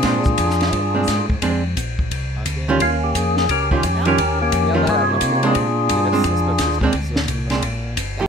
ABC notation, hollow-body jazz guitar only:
X:1
M:4/4
L:1/8
Q:"Swing" 1/4=174
K:Bbmix
V:1 name="Hollow-body jazz guitar"
[A,CD] z4 [A,CD] z2 | [A,CD] z6 [E,G,_DF] | z4 z [E,G,_DF] z [E,G,DF] | z3 [E,G,_DF] z3 [A,C=D] |
z3 [A,CD] z3 [A,CD] | z3 [A,CD] z3 [F,=A,EG] |]